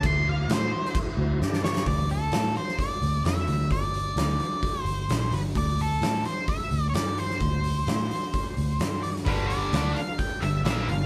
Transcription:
0.03 picked electric bass D2, tonewheel organ E4 F#4 C5, lead electric guitar C6, kick, crash
0.29 lead electric guitar F5
0.48 picked electric bass A2, lead electric guitar C5, snare, crash
0.85 snare
0.95 kick, crash
1.17 picked electric bass D2
1.41 picked electric bass G2, tonewheel organ D4 G4 D5, snare
1.54 snare
1.64 lead electric guitar C#5, snare
1.76 snare
1.86 picked electric bass D2, lead electric guitar D5, kick, open hi-hat
2.09 lead electric guitar A4, open hi-hat
2.32 picked electric bass A2, snare, open hi-hat
2.56 lead electric guitar C5, open hi-hat
2.69 snare
2.79 lead electric guitar D5, kick, open hi-hat
3.02 picked electric bass D2, open hi-hat
3.25 picked electric bass F2, lead electric guitar E5, snare, open hi-hat
3.47 picked electric bass D2, open hi-hat
3.71 picked electric bass G1, lead electric guitar D5, kick, open hi-hat
3.94 open hi-hat
4.16 picked electric bass D2, snare, open hi-hat
4.40 open hi-hat
4.63 kick, open hi-hat
4.82 picked electric bass G1, lead electric guitar C5, open hi-hat
5.09 picked electric bass A#1, snare, open hi-hat
5.32 picked electric bass G1, lead electric guitar B4, open hi-hat
5.55 picked electric bass D2, lead electric guitar D5, kick, open hi-hat
5.79 lead electric guitar A4, open hi-hat
6.01 picked electric bass A2, snare, open hi-hat
6.25 lead electric guitar C5, open hi-hat
6.48 lead electric guitar E5, kick, open hi-hat
6.71 picked electric bass D2, open hi-hat
6.89 lead electric guitar C#5
6.94 picked electric bass G2, lead electric guitar D5, snare, open hi-hat
7.18 lead electric guitar C5, open hi-hat
7.31 snare
7.40 picked electric bass D2, kick, open hi-hat
7.64 open hi-hat
7.87 picked electric bass A2, snare, open hi-hat
8.11 open hi-hat
8.34 kick, open hi-hat
8.57 picked electric bass D2, open hi-hat
8.79 picked electric bass G2, snare, open hi-hat
9.03 lead electric guitar D5, open hi-hat
9.16 snare
9.25 picked electric bass G1, distorted electric guitar G2 D3 G3, tonewheel organ F#4 A#4 C5, lead electric guitar B4, kick, open hi-hat
9.42 tonewheel organ F4 A4 B4
9.47 lead electric guitar D5, open hi-hat
9.72 picked electric bass D2, distorted electric guitar D3 A3 D4, snare, open hi-hat
9.95 lead electric guitar F5, open hi-hat
10.19 lead electric guitar G5, kick, open hi-hat
10.41 picked electric bass G1, distorted electric guitar G2 D3, lead electric guitar E5, open hi-hat
10.64 picked electric bass A#1, distorted electric guitar A#2 F3 A#3, lead electric guitar E5, snare, open hi-hat
10.88 picked electric bass G1, distorted electric guitar G2 D3, lead electric guitar F5, open hi-hat

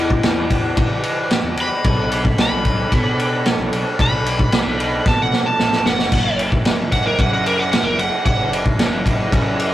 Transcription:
Already playing: picked electric bass E2, electric slide guitar E4, tonewheel organ F#4 G4 D5
0.10 kick
0.23 picked electric bass E2, snare, ride
0.37 picked electric bass E2
0.50 kick, ride
0.77 picked electric bass E3, kick, ride
1.03 ride
1.30 snare, ride
1.44 picked electric bass E2
1.57 picked electric bass E2, electric slide guitar B5, ride
1.84 picked electric bass B1, tonewheel organ D4 A4 C#5, kick, ride
2.12 ride
2.25 kick
2.37 picked electric bass B1, snare, ride
2.41 electric slide guitar B5
2.51 picked electric bass B1
2.65 kick, ride
2.92 picked electric bass B2, kick, ride
3.19 ride
3.46 snare, ride
3.59 picked electric bass B1
3.72 picked electric bass B1, ride
3.99 picked electric bass B1, electric slide guitar B5, kick, ride
4.26 ride
4.39 kick
4.52 picked electric bass B1, snare, ride
4.66 picked electric bass B1
4.80 ride
5.06 picked electric bass B2, electric slide guitar A5, kick, snare
5.22 electric slide guitar F#5
5.33 snare
5.46 electric slide guitar A5
5.59 picked electric bass A1, snare
5.73 snare
5.86 picked electric bass F#1, electric slide guitar F#5, snare
5.99 snare
6.12 picked electric bass F#1, tonewheel organ E4 A#4 C#5, kick, splash, crash
6.39 ride
6.52 kick
6.64 picked electric bass F#1, snare, ride
6.78 picked electric bass F#1
6.92 electric slide guitar F#5, kick, ride
7.06 electric slide guitar A#4
7.19 picked electric bass F#2, electric slide guitar F#5, kick, ride
7.33 electric slide guitar F#5
7.46 electric slide guitar A#4, ride
7.59 electric slide guitar F#5
7.72 electric slide guitar F#5, snare, ride
7.83 picked electric bass F#1, electric slide guitar A#4
7.97 picked electric bass F#1, electric slide guitar F#5, ride
8.26 picked electric bass F#1, electric slide guitar F#5, kick, ride
8.53 ride
8.66 kick
8.77 picked electric bass F#1, snare, ride
8.91 picked electric bass F#1
9.06 kick, ride
9.32 picked electric bass F#2, kick, ride
9.59 ride

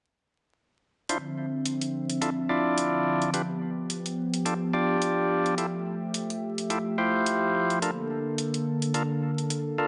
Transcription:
1.09 analog synth pad D3 F3 C4 E5, tonewheel organ D4 E4 F4 C5, closed hi-hat
1.66 closed hi-hat
1.81 closed hi-hat
2.10 closed hi-hat
2.21 tonewheel organ D4 E4 F4 A4, closed hi-hat
2.49 tonewheel organ D4 E4 F4 D5
2.78 closed hi-hat
3.22 closed hi-hat
3.34 analog synth pad B3 G4, tonewheel organ D4 F4 G4 B4, closed hi-hat
3.90 closed hi-hat
4.06 closed hi-hat
4.34 closed hi-hat
4.45 tonewheel organ D4 F4 G4 A4, closed hi-hat
4.73 tonewheel organ D4 F4 G4 D5
5.02 closed hi-hat
5.46 closed hi-hat
5.58 analog synth pad A3 E5, tonewheel organ E4 F4 G4 A4, closed hi-hat
6.14 closed hi-hat
6.30 closed hi-hat
6.58 closed hi-hat
6.70 tonewheel organ E4 F4 G4 A4, closed hi-hat
6.98 tonewheel organ E4 F4 G4 C5
7.26 closed hi-hat
7.70 closed hi-hat
7.82 analog synth pad D3 A#3 A4, tonewheel organ D4 F4 A4 A#4, closed hi-hat
8.38 closed hi-hat
8.54 closed hi-hat
8.82 closed hi-hat
8.94 tonewheel organ D4 F4 A4 A#4, closed hi-hat
9.38 closed hi-hat
9.50 closed hi-hat
9.78 tonewheel organ D4 F4 A4 A#4

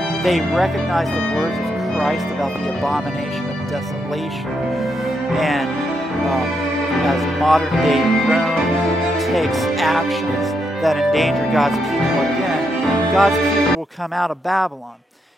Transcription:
Already playing: grand piano E2 E3 G3 E4, cello E4, viola G4, violin G5
0.09 grand piano E3
0.23 grand piano F2, cello D4, viola D4, violin F5
0.37 grand piano A3
0.50 grand piano C3, violin E5
0.63 grand piano D4
0.77 grand piano A3, violin D5
0.91 grand piano C3
1.05 grand piano F#2, viola A3, cello D#4, violin D#5
1.19 grand piano A3
1.33 grand piano F#3, violin D5
1.47 grand piano C4, violin C5
1.62 grand piano A3, violin B4
1.75 grand piano F#3
1.88 grand piano F#2, viola A3, violin D#5
2.04 grand piano A3, violin C5
2.17 grand piano F#3, violin D5
2.31 grand piano C4, violin C5
2.46 grand piano A3, violin D#5
2.60 grand piano F#3
2.74 grand piano G2, viola B3, cello B4, violin D5
2.89 grand piano G3
3.03 grand piano D3
3.17 grand piano D4
3.31 grand piano G3
3.46 grand piano D3
3.60 grand piano G2, cello B4
3.75 grand piano G3
3.89 grand piano D3, cello A4
4.05 grand piano D4, cello G4
4.19 grand piano G3, cello F4
4.34 grand piano D3
4.44 grand piano C2 G3 E4 C5, cello C4, viola C5
4.62 cello B3
4.76 cello A3
4.90 cello B3
5.04 cello C4
5.29 grand piano E2 G3 G4 C5, cello D4, violin G4, viola B4
5.59 cello C4
5.73 cello D4
5.88 cello E4
6.10 grand piano F2 A3 D4 A4, cello D4, violin A4
6.41 violin B4
6.66 violin A4
6.90 grand piano F2 B3 D4 G4
6.95 violin G4
7.20 violin A4
7.47 violin B4
7.71 grand piano E2 C4 E4 G4, cello C4, violin C5
8.02 cello A3
8.17 cello B3
8.28 cello C4
8.56 grand piano F2 C4 D4 A4, cello D4, viola A4, violin A4
8.72 cello F4
8.85 cello E4
9.00 cello F4
9.14 cello E4
9.28 cello C4
9.42 grand piano G2 C4 D4 G4, cello D4, violin G4, viola C5
10.27 grand piano G2 B3 D4 G4, viola D5
10.60 viola B4
10.74 viola C5
10.88 viola D5
11.14 grand piano C2 C4 E4 G4, cello C4, viola G4, violin A4
11.33 cello B3
11.46 cello A3
11.61 cello B3
11.74 cello C4
11.88 cello E4
12.00 grand piano E2 C4 E4 G4, cello D4, violin G4
12.16 cello B3
12.30 cello C4
12.45 cello D4
12.56 cello E4
12.70 cello C4
12.83 grand piano F2 A3 D4 A4, cello D4, violin F4, viola A4
13.13 violin A4
13.41 violin G4
13.66 grand piano F2 B3 D4 G4, viola B4

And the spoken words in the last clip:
they recognize the words of Christ about the abomination of desolation. And um, as modern day Rome takes actions that endanger God's people again, God's people will come out of Babylon.